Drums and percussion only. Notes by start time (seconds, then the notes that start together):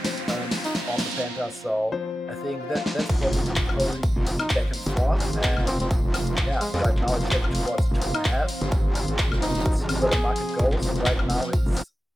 0.04 snare, open hi-hat, tambourine
0.16 snare, closed hi-hat
0.28 snare, closed hi-hat, tambourine
0.41 snare
0.51 snare, open hi-hat, tambourine
0.64 snare, closed hi-hat, tambourine
0.75 snare, closed hi-hat, tambourine
0.98 snare, open hi-hat, tambourine
1.11 closed hi-hat
2.75 snare
2.86 snare
2.99 snare
3.09 kick, closed hi-hat, crash, tambourine
3.22 clap
3.33 open hi-hat, tambourine
3.46 snare, closed hi-hat
3.56 kick, snare, clap, closed hi-hat, tambourine
3.69 high woodblock
3.80 open hi-hat, tambourine
3.92 snare, closed hi-hat
4.03 kick, closed hi-hat, tambourine
4.26 open hi-hat, tambourine
4.39 snare, closed hi-hat, high woodblock
4.50 kick, snare, clap, closed hi-hat, tambourine
4.74 open hi-hat, tambourine
4.86 snare, closed hi-hat
4.97 kick, closed hi-hat, tambourine
5.20 open hi-hat, tambourine
5.33 closed hi-hat
5.43 kick, snare, clap, closed hi-hat, tambourine
5.57 snare, high woodblock
5.67 open hi-hat, tambourine
5.80 snare, closed hi-hat
5.91 kick, closed hi-hat, tambourine
6.14 snare, open hi-hat, tambourine, high woodblock
6.27 closed hi-hat
6.37 kick, clap, closed hi-hat, tambourine
6.51 snare
6.61 open hi-hat, tambourine
6.74 snare, open hi-hat
6.84 kick, closed hi-hat, tambourine
6.97 clap
7.08 open hi-hat, tambourine
7.21 snare, closed hi-hat
7.31 kick, snare, clap, closed hi-hat, tambourine
7.44 high woodblock
7.55 open hi-hat, tambourine
7.67 snare, closed hi-hat
7.78 kick, closed hi-hat, tambourine
8.02 open hi-hat, tambourine
8.14 snare, closed hi-hat, high woodblock
8.25 kick, snare, clap, closed hi-hat, tambourine
8.48 open hi-hat, tambourine
8.61 snare, closed hi-hat
8.72 kick, closed hi-hat, tambourine
8.95 open hi-hat, tambourine
9.08 closed hi-hat
9.18 kick, snare, clap, closed hi-hat, tambourine
9.32 snare, high woodblock
9.42 snare, open hi-hat, tambourine
9.49 snare, tambourine
9.55 snare, closed hi-hat, tambourine
9.60 snare, tambourine
9.66 kick, closed hi-hat
9.89 open hi-hat, tambourine, high woodblock
10.02 closed hi-hat
10.12 kick, snare, clap, closed hi-hat, tambourine
10.36 open hi-hat, tambourine
10.49 snare, open hi-hat
10.59 kick, closed hi-hat, tambourine
10.72 clap
10.82 open hi-hat, tambourine
10.96 snare, closed hi-hat
11.06 kick, snare, clap, closed hi-hat, tambourine
11.19 high woodblock
11.30 open hi-hat, tambourine
11.43 snare, closed hi-hat
11.53 kick, closed hi-hat, tambourine
11.77 open hi-hat, tambourine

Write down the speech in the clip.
um, on the Panthers. So I think that that's probably probably be the back and forth and yeah, right now it's shaded towards two and a half. We, we will see where the market goes. Right now, it's